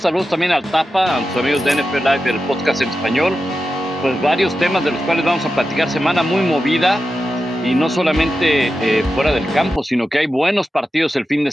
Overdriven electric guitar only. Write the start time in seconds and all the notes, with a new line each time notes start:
1.07 F#3 A#3 C#4 F#4
1.71 F#3 A#3 C#4 F#4
2.82 F#3 A#3 C#4 F#4
3.50 F#3 A#3 C#4 F#4
4.58 C#3 F3 G#3 C#4 F4
5.27 C#3 F3 G#3 C#4 F4
6.14 B2 F#3 B3 D#4 F#4
6.81 B2 F#3 B3 D#4 F#4
8.13 F#2 C#3 F#3 A#3 C#4 F#4
8.80 F#2 C#3 F#3 A#3 C#4 F#4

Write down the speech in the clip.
Saludos también al Tapa, a sus amigos de NFL Live, el podcast en español. Pues varios temas de los cuales vamos a platicar. Semana muy movida y no solamente eh, fuera del campo, sino que hay buenos partidos el fin de